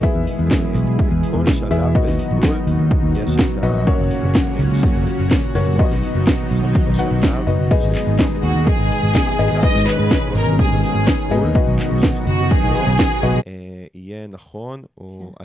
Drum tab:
CC |----------------|----------------|----------------|----------------|
HH |xxoxxxoxxxoxx-ox|xooxxxoxxxoxxxox|xxoxxxoxxxoxx-ox|xoo-xxoxxxoxxxox|
CP |----x-------x---|----x-------x---|----x-------x---|----x-------x---|
SD |----o-------o---|-o--o-------o---|----o-------o---|-o--o-------o---|
BD |o---o---o---o---|o---o---o---o---|o---o---o---o---|o---o---o---o---|

CC |x---------------|----------------|----------------|
HH |xxoxxxoxxxoxx-ox|xxoxxxoxxxoxxxox|xxoxxxoxxxoxx-ox|
CP |--x-x-------x---|--x-x-------x---|--x-x-------x---|
SD |----o-------o---|-o--o-------o---|----o-------o---|
BD |o---o---o---o---|o---o---o---o---|o---o---o---o---|